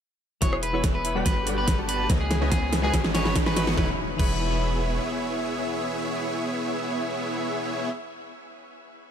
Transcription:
0.41 808-style bass E1, synth keys E3 E4 F#4 G#4 C#5, supersaw synth B3 E4 G#4 C#5 E5, harp B4, clean electric guitar C#5, digital synth lead E5, kick, snare, closed hi-hat, riser
0.53 harp G#4, cross-stick
0.63 harp E4, clean electric guitar B4, closed hi-hat
0.73 synth keys E3 E4 F#4 G#4 C#5, supersaw synth B3 E4 G#4 C#5 E5, harp C#4, digital synth lead E5
0.84 harp B4, kick, snare, closed hi-hat
0.94 harp G#4, clean electric guitar B4
1.05 harp E4, closed hi-hat
1.15 synth keys G3 D4 F#4 A4 B4, supersaw synth B3 F#4 G4 D5 G5, harp C#4, digital synth lead G5
1.25 808-style bass G1, harp B4, clean electric guitar B4, kick, snare, closed hi-hat
1.36 harp G4
1.46 synth keys G3 D4 F#4 A4 B4, supersaw synth B3 F#4 G4 D5 G5, harp F#4, digital synth lead G5, closed hi-hat
1.57 harp D4, clean electric guitar B4
1.67 harp B4, kick, snare, closed hi-hat
1.78 synth keys G3 D4 F#4 A4 B4, supersaw synth B3 F#4 G4 D5 A5, harp G4, digital synth lead A5
1.89 harp F#4, clean electric guitar B4, closed hi-hat
1.99 harp D4
2.09 808-style bass C#2, synth keys C#3 C#4 E4 B4 D#5, supersaw synth B3 E4 G#4 C#5 G#5, kick, snare, closed hi-hat
2.20 harp G#4, clean electric guitar G#4
2.31 harp E4, snare, closed hi-hat
2.40 synth keys C#3 C#4 E4 B4 D#5, supersaw synth B3 E4 G#4 C#5 G#5, harp C#4, digital synth lead G#5
2.51 clean electric guitar G#4, harp B4, kick, snare, closed hi-hat
2.62 harp G#4
2.72 harp E4, snare, closed hi-hat
2.82 synth keys G#3 D#4 F#4 B4 G#5, supersaw synth B3 F#4 G#4 D#5 B5, harp C#4, clean electric guitar G#4, digital synth lead B5
2.94 808-style bass G#1, harp B4, kick, snare, closed hi-hat
3.04 harp G#4, snare
3.14 synth keys G#3 D#4 F#4 B4 G#5, supersaw synth B3 F#4 G#4 D#5 B5, harp F#4, clean electric guitar C#5, digital synth lead B5, snare, closed hi-hat
3.25 harp D#4, snare
3.36 harp B4, kick, snare, closed hi-hat
3.45 synth keys G#3 D#4 F#4 B4 G#5, supersaw synth B3 F#4 G#4 D#5 C#6, harp G#4, clean electric guitar B4, digital synth lead C#6, snare
3.57 harp F#4, snare, closed hi-hat
3.67 harp D#4, snare
3.74 808-style bass E1, synth keys E3 E4 F#4, supersaw synth B3 E4 G#4 C#5 E5, harp C#4, clean electric guitar B4, digital synth lead E5, kick, snare, impact
3.79 synth keys G#4 C#5
4.17 808-style bass E1, synth keys E3 E4 F#4, supersaw synth B3 E4 G#4 C#5 E5, harp C#4, clean electric guitar B4, digital synth lead E5, kick, crash
4.21 synth keys G#4 C#5

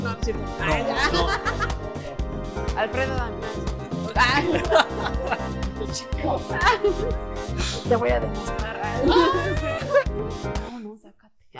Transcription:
Already playing: analog synth pad G4 A#5
0.00 analog synth bass G2, analog synth pad D5 F5
0.11 closed hi-hat
0.22 analog synth bass G1, tine electric piano A#3 D4 F4 G4, kick, closed hi-hat
0.34 muted conga, high conga
0.47 open hi-hat
0.59 analog synth bass D1, tine electric piano A#3 D4 F4 C5, closed hi-hat
0.71 kick, clap, closed hi-hat, high conga
0.84 tine electric piano A#3 D4 F4 G4
0.96 analog synth bass G1, open hi-hat
1.09 closed hi-hat, muted conga, high conga
1.21 tine electric piano A#3 D4 F4 G4, kick, closed hi-hat
1.34 clap
1.45 analog synth bass G1, tine electric piano A#3 D4 F4 G4, open hi-hat
1.58 closed hi-hat, high conga
1.70 kick, clap, closed hi-hat, muted conga
1.82 tine electric piano A#3 D4 F4 G4, closed hi-hat
1.95 analog synth pad F4 C5 D#5, open hi-hat, high conga
2.07 closed hi-hat
2.18 analog synth bass F1, tine electric piano G#3 C4 D#4 G4, kick, closed hi-hat
2.32 high conga
2.44 open hi-hat
2.56 analog synth bass C2, tine electric piano G#3 C4 D#4 A#4, closed hi-hat
2.68 kick, clap, closed hi-hat, high conga
2.80 tine electric piano G#3 C4 D#4 G4
2.93 analog synth bass F1, open hi-hat
3.06 closed hi-hat, muted conga, high conga
3.17 tine electric piano G#3 C4 D#4 G4, kick, closed hi-hat
3.42 tine electric piano G#3 C4 D#4 G4, open hi-hat
3.54 analog synth bass C2, closed hi-hat, high conga
3.67 kick, clap, closed hi-hat
3.78 tine electric piano G#3 C4 D#4 G4, closed hi-hat
3.91 analog synth bass F2, open hi-hat, high conga
4.04 closed hi-hat
4.15 analog synth bass C2, tine electric piano A#3 D4 E4 G4, analog synth pad C4 E5 A#5, kick, closed hi-hat
4.28 closed hi-hat, muted conga, high conga
4.41 open hi-hat
4.52 analog synth bass G1, tine electric piano A#3 D4 E4 C5, closed hi-hat
4.65 kick, clap, closed hi-hat, high conga
4.77 tine electric piano A#3 D4 E4 G4, closed hi-hat
4.90 analog synth bass C2, open hi-hat
5.02 closed hi-hat, muted conga, high conga
5.14 tine electric piano A#3 D4 E4 G4, kick, closed hi-hat
5.28 clap, open hi-hat
5.39 analog synth bass C2, tine electric piano A#3 D4 E4 G4, open hi-hat
5.51 closed hi-hat, high conga
5.63 kick, clap, closed hi-hat, muted conga
5.76 tine electric piano A#3 D4 E4 G4, closed hi-hat
5.88 open hi-hat, muted conga, high conga
6.01 closed hi-hat
6.13 analog synth bass F1, tine electric piano G#3 C4 D#4 G4, analog synth pad F4 D#5, kick, closed hi-hat, crash
6.24 high conga
6.37 open hi-hat
6.49 analog synth bass C2, tine electric piano G#3 C4 D#4 A#4, closed hi-hat
6.62 kick, clap, closed hi-hat, high conga
6.74 tine electric piano G#3 C4 D#4 G4
6.87 analog synth bass F1, open hi-hat
6.99 closed hi-hat, muted conga, high conga
7.11 tine electric piano G#3 C4 D#4 G4, kick, closed hi-hat
7.36 tine electric piano G#3 C4 D#4 G4, open hi-hat
7.48 analog synth bass C2, closed hi-hat, high conga
7.60 kick, clap, closed hi-hat
7.72 tine electric piano G#3 C4 D#4 G4, closed hi-hat
7.85 analog synth bass G2, analog synth pad G4 D5 F5 A#5, open hi-hat, high conga
7.97 closed hi-hat
8.09 analog synth bass G1, tine electric piano A#3 D4 F4 G4, kick, closed hi-hat
8.22 muted conga, high conga
8.35 open hi-hat
8.46 analog synth bass D1, tine electric piano A#3 D4 F4 C5, closed hi-hat
8.59 kick, clap, closed hi-hat, high conga
8.71 tine electric piano A#3 D4 F4 G4
8.83 analog synth bass G1, open hi-hat
8.95 closed hi-hat, muted conga, high conga
9.08 tine electric piano A#3 D4 F4 G4, kick, closed hi-hat
9.20 clap
9.33 analog synth bass G1, tine electric piano A#3 D4 F4 G4, open hi-hat
9.44 closed hi-hat, high conga
9.57 kick, clap, closed hi-hat, muted conga
9.69 tine electric piano A#3 D4 F4 G4, closed hi-hat
9.81 analog synth pad F4 C5 D#5, open hi-hat, high conga
9.94 closed hi-hat
10.06 analog synth bass F1, tine electric piano G#3 C4 D#4 G4, kick, closed hi-hat
10.19 high conga
10.30 open hi-hat
10.43 analog synth bass C2, tine electric piano G#3 C4 D#4 A#4, closed hi-hat
10.55 kick, clap, closed hi-hat, high conga

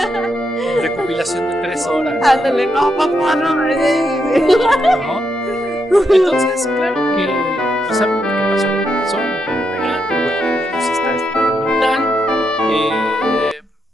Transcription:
0.02 bassoon A#2, french horn A#3, clarinet A#4, oboe D5, flute F5
0.33 clarinet A#4, oboe D5, flute F5
0.64 bassoon A#2, clarinet A#4, oboe D5, flute F5
0.96 clarinet A#4, oboe D5, flute F5
1.26 bassoon F2, french horn F4, clarinet A4, oboe F5, flute A5
1.74 french horn D4
1.88 bassoon A#2, french horn D#4, clarinet A#4, flute F5
2.06 french horn D4
2.20 french horn C4
2.50 bassoon G2, french horn G4, clarinet B4, oboe D5, flute G5
2.68 french horn A4
2.81 french horn G4
2.96 french horn F4
3.11 bassoon C3, clarinet C5, oboe D#5, flute G5
3.30 french horn D4
3.45 french horn D#4
3.75 bassoon C3, french horn E4, clarinet G4, oboe C5
4.07 french horn C4
4.23 french horn D4
4.38 bassoon F2, french horn D#4, clarinet A4, oboe C5, flute F5
4.54 french horn D4
4.70 french horn C4
5.01 bassoon A#2, french horn A#3, clarinet A#4, oboe D5, flute F5
5.67 clarinet D5
5.99 clarinet C5
6.31 bassoon C3, clarinet C4, french horn C4, flute C5, oboe C5
6.62 bassoon B2, clarinet B3, french horn B3, flute B4, oboe B4
6.94 bassoon D3, clarinet D4, french horn D4, flute D5, oboe D5
7.26 bassoon C3, french horn C4, clarinet C4, flute C5, oboe C5
7.57 bassoon B2, french horn B3, clarinet B3, oboe B4, flute B4
7.89 bassoon A2, clarinet A3, french horn A3, oboe A4, flute A4
8.21 bassoon G2, clarinet G3, french horn G3, flute G4, oboe G4
8.84 bassoon E2, french horn B3, clarinet D4, oboe A4, flute G5
9.16 french horn B3, clarinet D4, oboe G4, flute G5
9.46 bassoon F#2, french horn B3, clarinet D#4, oboe B4, flute A5
9.77 french horn B3, clarinet D#4, oboe A4, flute A5
10.10 bassoon E2, french horn B3, clarinet E4, oboe G4, flute G5
10.41 french horn B3, clarinet E4, oboe F#4, flute G5
10.72 bassoon E2, french horn B3, oboe E4, clarinet E4, flute G5
11.03 french horn B3, clarinet E4, flute G5
11.34 bassoon A2, french horn C4, clarinet E4, oboe E5, flute G5
11.65 french horn C4, clarinet E4, oboe C5, flute G5
11.95 bassoon A2, french horn C4, clarinet E4, oboe E5, flute G5
12.28 french horn C4, clarinet E4, oboe D5, flute G5
12.58 bassoon A2, french horn A3, clarinet E4, oboe C#5, flute G5
12.89 french horn A3, clarinet E4, oboe B4, flute G5
13.21 bassoon D2, french horn A3, clarinet C4, oboe D5, flute F#5

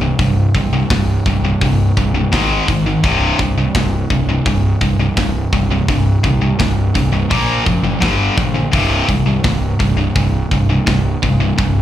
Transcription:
Already playing: picked electric bass C1
0.01 distorted electric guitar C2 G2
0.19 picked electric bass C1, distorted electric guitar C2 G2, kick, open hi-hat
0.55 picked electric bass C2, distorted electric guitar C2 G2, kick, open hi-hat
0.73 distorted electric guitar C2 G2
0.90 picked electric bass C1, distorted electric guitar C2 G2, kick, snare, open hi-hat
1.26 picked electric bass C1, distorted electric guitar C2 G2, kick, open hi-hat
1.45 distorted electric guitar C2 G2
1.61 picked electric bass C1, distorted electric guitar C2 G2, kick, open hi-hat
1.97 picked electric bass C1, distorted electric guitar C2 G2, kick, open hi-hat
2.14 distorted electric guitar C2 G2
2.32 picked electric bass G#1, distorted electric guitar G#2 D#3 G#3, kick, snare, open hi-hat
2.68 picked electric bass G#1, distorted electric guitar G#2 D#3, kick, open hi-hat
2.86 distorted electric guitar G#2 D#3
3.03 picked electric bass C1, distorted electric guitar C2 G2 C3, kick, open hi-hat
3.39 picked electric bass C2, distorted electric guitar C2 G2, kick, open hi-hat
3.58 distorted electric guitar C2 G2
3.75 picked electric bass C1, distorted electric guitar C2 G2, kick, snare, open hi-hat
4.10 picked electric bass C1, distorted electric guitar C2 G2, kick, open hi-hat
4.29 distorted electric guitar C2 G2
4.46 picked electric bass C1, distorted electric guitar C2 G2, kick, open hi-hat
4.81 picked electric bass C1, distorted electric guitar C2 G2, kick, open hi-hat
5.00 distorted electric guitar C2 G2
5.17 picked electric bass C1, distorted electric guitar C2 G2, kick, snare, open hi-hat
5.52 picked electric bass C1, distorted electric guitar C2 G2, kick, open hi-hat
5.71 distorted electric guitar C2 G2
5.88 picked electric bass C1, distorted electric guitar C2 G2, kick, open hi-hat
6.23 distorted electric guitar C2 G2, picked electric bass C2, kick, open hi-hat
6.41 distorted electric guitar C2 G2
6.59 picked electric bass C1, distorted electric guitar C2 G2, kick, snare, open hi-hat
6.95 picked electric bass C1, distorted electric guitar C2 G2, kick, open hi-hat
7.13 distorted electric guitar C2 G2
7.30 picked electric bass A#1, distorted electric guitar A#2 F3 A#3, kick, open hi-hat
7.66 picked electric bass F#1, distorted electric guitar A#2 F3, kick, open hi-hat
7.84 distorted electric guitar A#2 F3
8.00 picked electric bass G1, distorted electric guitar G2 D3 G3, kick, snare, open hi-hat
8.37 picked electric bass A#1, distorted electric guitar G2 D3, kick, open hi-hat
8.55 distorted electric guitar G2 D3
8.72 picked electric bass C1, distorted electric guitar C2 G2 C3, kick, open hi-hat
9.08 distorted electric guitar C2 G2, picked electric bass C2, kick, open hi-hat
9.26 distorted electric guitar C2 G2
9.44 picked electric bass C1, distorted electric guitar C2 G2, kick, snare, open hi-hat
9.79 picked electric bass C1, distorted electric guitar C2 G2, kick, open hi-hat
9.97 distorted electric guitar C2 G2
10.16 picked electric bass C1, distorted electric guitar C2 G2, kick, open hi-hat
10.51 picked electric bass C1, distorted electric guitar C2 G2, kick, open hi-hat
10.70 distorted electric guitar C2 G2
10.86 picked electric bass C1, distorted electric guitar C2 G2, kick, snare, open hi-hat
11.23 picked electric bass C1, distorted electric guitar C2 G2, kick, open hi-hat
11.40 distorted electric guitar C2 G2
11.58 picked electric bass C1, distorted electric guitar C2 G2, kick, open hi-hat

